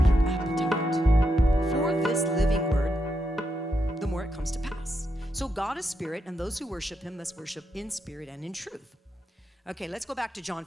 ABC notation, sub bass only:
X:1
M:4/4
L:1/8
Q:"Swing 16ths" 1/4=90
K:Edor
V:1 name="Sub bass" clef=bass
E,,, z2 A,,, D,,, z2 E,,, | z3 A,,, z E,,,3 | F,,, z2 B,,, E,,, z2 F,,, | z3 B,,, z C,, C,, F,,, |]